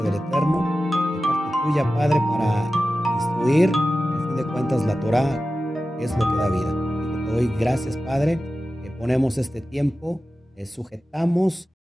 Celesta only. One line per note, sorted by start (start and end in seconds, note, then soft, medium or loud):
0.33 0.89 C6 medium
0.92 1.06 D#6 medium
1.24 1.37 D6 medium
1.53 1.81 C6 medium
2.12 2.69 A#5 medium
2.73 3.06 D6 medium
3.05 3.75 A#5 medium
3.74 5.70 D#6 medium
6.21 9.58 D#6 medium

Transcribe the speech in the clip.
del Eterno, de parte tuya, Padre, para instruir, al fin de cuentas, la Torah, que es lo que da vida. Así que te doy gracias, Padre. Eh, ponemos este tiempo, eh, sujetamos